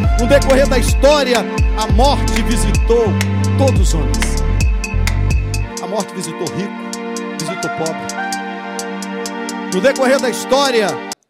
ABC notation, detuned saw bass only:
X:1
M:4/4
L:1/16
Q:"Swing 16ths" 1/4=129
K:Gm
V:1 name="Detuned saw bass" clef=bass
G,,,3 D,,,3 G,,, z8 z | G,,,3 D,,,3 G,,, z3 G,,6 | G,,,3 D,,,3 G,,, z3 F,,,2 G,,,4 | z16 |
z16 | z16 |]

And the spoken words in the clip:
No decorrer da história, a morte visitou todos os homens. A morte visitou rico, visitou pobre. No decorrer da história,